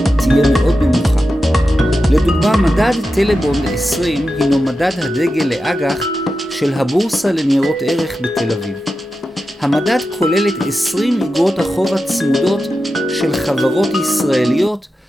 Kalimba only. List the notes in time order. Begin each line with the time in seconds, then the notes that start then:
0.19 A#3
0.44 C#5
0.55 G#3
0.80 C#4
1.05 A#4
1.30 D#4
1.44 C#5
1.68 D#4
1.93 F#4
2.18 G#3
2.42 F#4
2.54 A#3
2.79 G#4
10.96 C#4
11.21 F#4
11.35 C#5
11.60 C#4
11.85 C#5
12.09 A#3
12.34 C#5
12.46 G#3
12.70 C#4
12.95 A#4
13.20 D#4
13.33 C#5
13.58 D#4
13.82 F#4
14.07 G#3
14.32 F#4
14.44 A#3